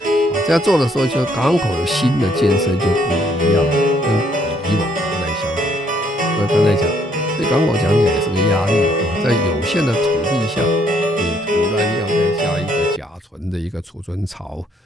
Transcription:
<<
  \new Staff \with { instrumentName = "Harpsichord" } { \time 3/4 \key a \mixolydian \tempo 4 = 97 << { gis'8 fis'16 gis'16 a'8 b'8 cis''4 | fis'4 a'8 g'16 fis'16 e'8 gis'8 | a'8 g'8 b'8 a'16 g'16 fis'16 a'16 b'16 cis''16 | e''8 d''8 cis''2 |
b'2 e''4 | d''8 e''16 cis''16 b'8 cis''8 d''8 e''16 d''16 | e''4 a''4 fis''8 e''8 | } \\ { e'8 d'8 fis'8 e'16 d'16 cis'16 e'16 fis'16 gis'16 | r2 b4 | cis'2 d'4 | a'8 b'16 gis'16 fis'8 gis'8 a'8 b'16 a'16 |
gis'8 fis'16 gis'16 a'8 b'8 cis''4 | b'8 a'8 gis'8 fis'16 a'16 gis'4 | a'8 b'16 gis'16 fis'8 gis'8 a'8 b'16 a'16 | } >> }
  \new Staff \with { instrumentName = "Harpsichord" } { \clef bass \time 3/4 \key a \mixolydian r2. | d8 e16 cis16 b,8 cis8 d8 e16 d16 | cis8 b,16 cis16 d8 e8 fis4 | cis4 e8 d16 cis16 b,8 dis8 |
e8 d8 fis8 e16 d16 cis16 e16 fis16 gis16 | b,8 cis8 d4 e8 fis8 | a8 gis8 fis8 e8 d8 cis8 | }
>>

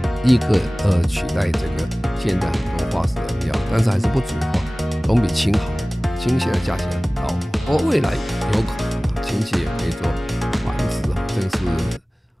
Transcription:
<<
  \new Staff \with { instrumentName = "Electric grand piano" } { \time 4/4 \key bes \minor \tempo 4 = 120 <ees ees' ges' bes' f''>8. <ees ees' ges' bes' ges''>8. <ees ees' ges' bes' ees''>16 r8 <ees ees' ges' bes' f''>8 r16 <ees ees' ges' bes' f''>8 r8 | <bes, des' aes' bes' f''>8. <bes, des' aes' bes' aes''>8. <bes, des' aes' bes' ees''>16 r8 <bes, des' aes' bes' f''>8 r16 <bes, des' aes' bes' f''>8 r8 | <ees ees' ges' bes' f''>8. <ees ees' ges' bes' ges''>8. <ees ees' ges' bes' ees''>16 r8 <ees ees' ges' bes' f''>8 r16 <ees ees' ges' bes' f''>8 r8 | <f c' f' a' f''>8. <f c' f' a' a''>8. <f c' f' a' ees''>16 r8 <f c' f' a' f''>8 r8 <f c' f' a' f''>8. |
<bes, des' aes' bes' f''>8. <bes, des' aes' bes' aes''>8. <bes, des' aes' bes' ees''>16 r8 <bes, des' aes' bes' f''>8 r8 <bes, des' aes' bes' f''>8. | <bes, des' aes' bes' f''>8. <bes, des' aes' bes' aes''>8. <bes, des' aes' bes' ees''>16 r8 <bes, des' aes' bes' f''>8 r8 <bes, des' aes' bes' f''>8. | }
  \new Staff \with { instrumentName = "Fingered electric bass" } { \clef bass \time 4/4 \key bes \minor ees,16 r16 ees,8 ees,16 r16 ees,8 ees,16 r16 ees,8 ees,16 ees,16 bes,,8 | r8 bes,,8 bes,,16 r16 bes,,8 bes,,16 r16 bes,,8 bes,,16 bes,,16 bes,8 | ees,16 r16 ees,8 ees,16 r16 ees,8 ees,16 r16 ees,8 ees,16 ees,16 bes,,8 | f,16 r16 f,8 f,16 r16 f,8 c,8 f,16 r16 f,,16 f,,16 f,16 r16 |
bes,,16 r16 bes,,8 bes,,16 r16 bes,,8 bes,,16 r16 bes,16 r16 bes,,16 bes,16 bes,,16 r16 | bes,,16 r16 bes,,8 bes,,16 r16 bes,,8 bes,,16 r16 bes,16 r16 bes,,16 bes,16 bes,,16 r16 | }
  \new DrumStaff \with { instrumentName = "Drums" } \drummode { \time 4/4 <hh bd>16 hh16 hh16 hh16 <hh bd sn>16 hh16 hh16 hh16 <hh bd>16 hh16 hh16 hh16 <hh bd sn>16 hh16 hh16 hh16 | <hh bd>16 hh16 hh16 hh16 <hh bd sn>16 <hh bd>16 hh16 hh16 <hh bd>16 hh16 hh16 hh16 <hh bd sn>16 hh16 hh16 hh16 | <hh bd>16 hh16 hh16 hh16 <hh bd sn>16 hh16 hh16 hh16 <hh bd>16 hh16 hh16 hh16 <hh bd sn>16 hh16 hh16 hh16 | <hh bd>16 hh16 hh16 hh16 <hh bd sn>16 <hh bd>16 hh16 hh16 <hh bd>16 hh16 hh16 hh16 <hh bd sn>16 hh16 hh16 hh16 |
<cymc hh bd>16 hh16 hho16 hh16 <hc hh bd sn>16 hh16 hho16 hh16 <hh bd>16 hh16 hho16 hh16 <hc hh bd sn>16 hh16 hho16 hh16 | <hh bd>16 hh16 hho16 hh16 <hc hho bd sn>16 <hh bd>16 hho16 hh16 <hh bd>16 hh16 hho16 hh16 <hc hh bd sn>16 hh16 hho16 hh16 | }
>>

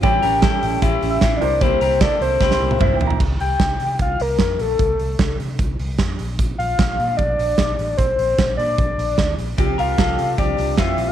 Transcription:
<<
  \new Staff \with { instrumentName = "Soft synth lead" } { \time 4/4 \key c \mixolydian \tempo 4 = 150 g''2 \tuplet 3/2 { e''4 e''8~ e''8 d''4 } | c''4 d''8 c''2 r8 | r8 g''4. f''8 bes'4 a'8~ | a'4. r2 r8 |
r8 f''4. d''2 | c''4. d''2 r8 | r8 f''4. d''4 e''8. f''16 | }
  \new Staff \with { instrumentName = "Upright piano" } { \time 4/4 \key c \mixolydian << { r1 | r2. \tuplet 3/2 { e''8 g''8 bes''8 } | r1 | r1 |
r1 | r1 | r1 | } \\ { <g' a' cis''>2.~ <g' a' cis''>8 <e' bes' c''>8~ | <e' bes' c''>1 | r1 | r1 |
r1 | r1 | r1 | } >> }
  \new Staff \with { instrumentName = "Clean electric guitar" } { \time 4/4 \key c \mixolydian <e' g'>8 <g' bes'>8 <e' a'>4 <e' g'>4 <c' e'>4 | <e' g'>8 <g' bes'>8 <e' a'>4 <e' g'>4 <c' e'>4 | r1 | r1 |
r1 | r1 | <c' g'>8 <g' bes'>8 <f' a'>4 <c' g'>4 <c' f'>4 | }
  \new Staff \with { instrumentName = "Steel-string acoustic guitar" } { \time 4/4 \key c \mixolydian <a, e g cis' e'>8 <g cis' e'>8 <a, e g cis' e'>8 <g cis' e'>8 <e g cis' e'>8 <g cis' e'>8 <a, e g cis' e'>8 <g bes e'>8 | <c g bes e'>8 <g bes e'>8 <c g bes e'>8 <g bes e'>8 <c g bes e'>8 <g bes e'>8 <c g bes e'>8 <g bes e'>8 | r1 | r1 |
r1 | r1 | <c f c' f' g'>8 <f' g'>8 <c f c' f' g'>8 <c' f' g'>8 <f c' f' g'>8 <c' f' g'>8 <c f c' f' g'>8 <c' f' g'>8 | }
  \new Staff \with { instrumentName = "Fingered electric bass" } { \clef bass \time 4/4 \key c \mixolydian a,,8 a,,8. r16 a,,8 a,,8 a,,8 a,,8 c,8~ | c,8 c,8. r16 c,8 c,8 c,8 c,8 bes,,8 | c,8 c,8 c,8 c8 c,8 c,8 f,8 bes,,8 | c,8 c,8 c,8 c8 c,8 c,8 f,8 bes,,8~ |
bes,,8 bes,,8 bes,,8 bes,8 bes,,8 bes,,8 bes,,8 a,,8 | bes,,8 bes,,8 bes,,8 bes,8 bes,,8 bes,,8 d,8 bes,,8 | c,8 c,8 c,8 c8 c,8 c,8 f,8 bes,,8 | }
  \new DrumStaff \with { instrumentName = "Drums" } \drummode { \time 4/4 <hh bd>8 hho8 <hh bd sn>8 hho8 <hh bd>8 hho8 <hh bd sn>8 hho8 | <hh bd>8 hho8 <hh bd sn>8 hho8 <bd sn>16 sn8 tommh16 <bd toml>8 tomfh16 tomfh16 | <cymc bd>8 hho8 <hh bd sn>8 hho8 <hh bd>8 hho8 <hh bd sn>8 hho8 | <hh bd>8 hho8 <hh bd sn>8 hho8 <hh bd>8 hho8 <hh bd sn>8 hho8 |
<hh bd>8 hho8 <hh bd sn>8 hho8 <hh bd>8 hho8 <hh bd sn>8 hho8 | <hh bd>8 hho8 <hh bd sn>8 hho8 <hh bd>8 hho8 <hh bd sn>8 hho8 | <hh bd>8 hho8 <hh bd sn>8 hho8 <hh bd>8 hho8 <hh bd sn>8 hho8 | }
>>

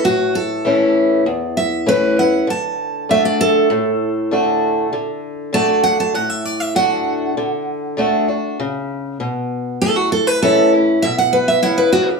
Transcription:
<<
  \new Staff \with { instrumentName = "Steel-string acoustic guitar" } { \time 4/4 \key d \major \tempo 4 = 98 << { fis'8 a'4 r4 e''8 b'8 fis''8 | a''4 e''16 d''16 a'2~ a'8~ | a'8 r8 a''8 fis''16 a''16 fis''16 e''16 d''16 e''16 fis''4~ | fis''4 r2. |
a'16 fis'16 a'16 b'16 a'8 r8 e''16 fis''16 b'16 e''16 fis''16 b'16 d''8 | } \\ { r1 | r1 | r1 | r1 |
r2. e'8 fis'16 g'16 | } >> }
  \new Staff \with { instrumentName = "Steel-string acoustic guitar" } { \time 4/4 \key d \major << { r4 <e a cis' e'>4 r4 <e a cis' e'>8 <cis' e'>8 | r4 <d a d' fis'>4 r4 <d a d' fis'>4 | r4 <d a d' fis'>4 r4 <d a d' fis'>4 | r4 <d a d' fis'>8 <d' fis'>8 r2 |
r4 <e a cis' e'>8 <cis' e'>8 r2 | } \\ { a,2 e,2 | d2 a,2 | d2 a,2 | d2 cis4 b,4 |
a,2 b,4 cis4 | } >> }
>>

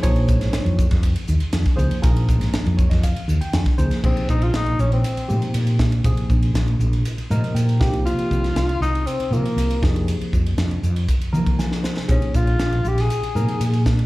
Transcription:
<<
  \new Staff \with { instrumentName = "Tenor saxophone" } { \time 4/4 \key bes \dorian \tempo 4 = 119 r1 | r1 | c'8 ees'16 f'16 ees'8 des'16 c'4. r8. | r1 |
f'4. ees'8 c'8 bes4 r8 | r1 | des'8 f'4 g'16 aes'4.~ aes'16 r8 | }
  \new Staff \with { instrumentName = "Tine electric piano" } { \time 4/4 \key bes \dorian r1 | r4. des''16 ees''16 f''8. g''16 aes''4 | r1 | r2 r8 ees''8 g''4 |
r1 | r2. aes''8 c''8 | r1 | }
  \new Staff \with { instrumentName = "Tine electric piano" } { \time 4/4 \key bes \dorian <f bes ees' aes' des''>4. r2 <f bes ees' aes' c''>8 | <f bes ees' aes' bes'>4. r2 <f bes ees' aes' c''>8 | <c f bes ees' aes'>4. r4 <c f bes ees' g'>4 r8 | <c f bes ees' aes'>4. r4 <c f bes ees' bes'>4 <c f bes ees' g'>8~ |
<c f bes ees' g'>4 r4. <c f bes ees' f'>4 <c f bes ees' aes'>8~ | <c f bes ees' aes'>4 r4. <c f bes ees' bes'>4 r8 | <c f bes ees' aes'>4. r4 <c f bes ees' bes'>4 r8 | }
  \new Staff \with { instrumentName = "Fretless electric bass" } { \clef bass \time 4/4 \key bes \dorian bes,,8. aes,,8 f,8 f,8 r16 ees,16 r16 f,16 r16 des,16 r16 | bes,,8. aes,,8 f,8 f,8 r16 ees,16 r16 f,16 r16 des,16 r16 | bes,,16 r16 bes,,8 bes,,8 bes,,8 r8 bes,16 r16 bes,4 | bes,,16 r16 bes,,8 bes,,8 bes,,8 r8 bes,16 r16 bes,8 c,8~ |
c,16 r16 c,8 c,8 c,8 r8 c16 r16 c,8 f,8~ | f,16 r16 f,8 f,8 f,8 r8 f16 r16 f4 | bes,,16 r16 bes,,8 bes,,8 bes,,8 r8 bes,16 r16 bes,4 | }
  \new DrumStaff \with { instrumentName = "Drums" } \drummode { \time 4/4 <hhp bd cymr>16 cymr16 <hhp bd>16 <cymr sn>16 <hhp cymr sn>16 cymr16 <hhp bd>16 <bd cymr sn>16 <hhp bd cymr>16 cymr16 hhp16 cymr16 <hhp cymr sn>16 <bd cymr sn>16 hhp16 cymr16 | <hhp bd cymr>16 cymr16 <hhp bd>16 <cymr sn>16 <hhp cymr sn>16 cymr16 <hhp bd>16 <bd cymr sn>16 <hhp bd cymr>16 cymr16 hhp16 cymr16 <hhp cymr sn>16 <bd cymr sn>16 hhp16 <cymr sn>16 | <cymc bd>16 cymr16 <hhp bd>16 cymr16 <hhp cymr sn>16 cymr16 hhp16 cymr16 <hhp cymr>16 cymr16 hhp16 cymr16 <hhp cymr>16 cymr16 <hhp bd sn>16 cymr16 | <hhp bd cymr>16 cymr16 <hhp bd>16 cymr16 <hhp cymr sn>16 cymr16 hhp16 cymr16 <hhp cymr>16 cymr16 hhp16 cymr16 <hhp cymr>16 cymr16 <hhp bd sn>16 cymr16 |
<hhp cymr>16 cymr16 <hhp bd>16 <cymr sn>16 <hhp cymr sn>16 cymr16 <hhp sn>16 cymr16 <hhp cymr>16 cymr16 hhp16 cymr16 <hhp cymr>16 cymr16 <hhp bd sn>16 cymr16 | <hhp cymr>16 cymr16 <hhp bd>16 cymr16 <hhp cymr sn>16 cymr16 hhp16 cymr16 <hhp bd cymr>16 cymr16 hhp16 <bd cymr>16 <hhp sn>16 sn16 <hhp sn>16 sn16 | <hhp bd cymr>16 cymr16 <hhp bd>16 cymr16 <hhp cymr sn>16 cymr16 hhp16 <cymr sn>16 <hhp cymr>16 cymr16 hhp16 cymr16 <hhp cymr>16 cymr16 <hhp bd sn>16 cymr16 | }
>>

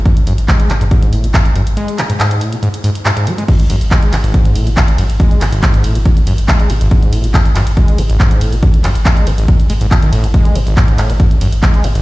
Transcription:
<<
  \new Staff \with { instrumentName = "Acid bass" } { \clef bass \time 4/4 \key a \lydian \tempo 4 = 140 gis,16 r16 fis,16 r16 gis8 gis,16 gis,16 gis,8 a,16 b,16 gis,16 r16 fis,16 r16 | gis8 gis,16 gis,16 gis,8 a,16 b,16 gis,16 r16 gis,16 r16 gis,16 gis,16 gis16 gis16 | gis,16 r16 fis,16 r16 gis8 gis,16 gis,,16 gis,8 a,16 b,16 gis,16 r16 fis,16 r16 | gis8 gis,16 gis,,16 gis,8 a,16 b,16 gis,16 r16 fis,16 r16 gis8 gis,16 gis,,16 |
gis,8 a,16 b,16 gis,16 r16 fis,16 r16 gis8 gis,16 gis,,16 gis,8 a,16 b,16 | gis,16 r16 fis,16 r16 gis8 gis,16 gis,,16 gis,16 r16 gis16 gis,16 b,16 dis16 a,16 gis,16 | gis8 gis,16 gis,,16 gis,8 a,16 b,16 gis,16 r16 fis,16 r16 gis8 gis,16 gis,,16 | }
  \new Staff \with { instrumentName = "Sub bass" } { \clef bass \time 4/4 \key a \lydian r16 gis,,16 gis,,16 gis,,16 r16 gis,,16 gis,,16 gis,,16 r16 gis,,16 gis,,16 gis,,16 r16 gis,,16 gis,,16 gis,,16 | r1 | r16 gis,,16 gis,,16 gis,,16 r16 gis,,16 gis,,16 gis,,16 r16 gis,,16 gis,,16 gis,,16 r16 gis,,16 gis,,16 gis,,16 | r16 gis,,16 gis,,16 gis,,16 r16 gis,,16 gis,,16 gis,,16 r16 gis,,16 gis,,16 gis,,16 r16 gis,,16 gis,,16 gis,,16 |
r16 gis,,16 gis,,16 gis,,16 r16 gis,,16 gis,,16 gis,,16 r16 gis,,16 gis,,16 gis,,16 r16 gis,,16 gis,,16 gis,,16 | r16 gis,,16 gis,,16 gis,,16 r16 gis,,16 gis,,16 gis,,16 r16 gis,,16 gis,,16 gis,,16 r16 gis,,16 gis,,16 gis,,16 | r16 gis,,16 gis,,16 gis,,16 r16 gis,,16 gis,,16 gis,,16 r16 gis,,16 gis,,16 gis,,16 r16 gis,,16 gis,,16 gis,,16 | }
  \new DrumStaff \with { instrumentName = "Drums" } \drummode { \time 4/4 <hh bd>16 hh16 hho16 hh16 <hc hh bd>16 hh16 <hc hho>16 hh16 <hh bd>16 hh16 hho16 hh16 <hc hh bd>16 hh16 hho16 hh16 | hh16 hh16 <hc hho>16 hh16 <hc hh>16 hh16 hho16 hh16 hh16 hh16 hho16 hh16 <hc hh>16 hh16 hho16 hh16 | <cymc hh bd>16 hh16 <hho cymr>16 hh16 <hc hh bd>16 hh16 <hc hho cymr>16 hh16 <hh bd>16 hh16 <hho cymr>16 hh16 <hc hh bd>16 hh16 <hho cymr>16 hh16 | <hh bd>16 hh16 <hc hho cymr>16 hh16 <hc hh bd>16 hh16 <hho cymr>16 hh16 <hh bd>16 hh16 <hho cymr>16 hh16 <hc hh bd>16 hh16 <hho cymr>16 hh16 |
<hh bd>16 hh16 <hho cymr>16 hh16 <hc hh bd>16 hh16 <hc hho cymr>16 hh16 <hh bd>16 hh16 <hho cymr>16 hh16 <hc hh bd>16 hh16 <hho cymr>16 hh16 | <hh bd>16 hh16 <hc hho cymr>16 hh16 <hc hh bd>16 hh16 <hho cymr>16 hh16 <hh bd>16 hh16 <hho cymr>16 hh16 <hc hh bd>16 hh16 <hho cymr>16 hh16 | <hh bd>16 hh16 <hho cymr>16 hh16 <hc hh bd>16 hh16 <hc hho cymr>16 hh16 <hh bd>16 hh16 <hho cymr>16 hh16 <hc hh bd>16 hh16 <hho cymr>16 hh16 | }
>>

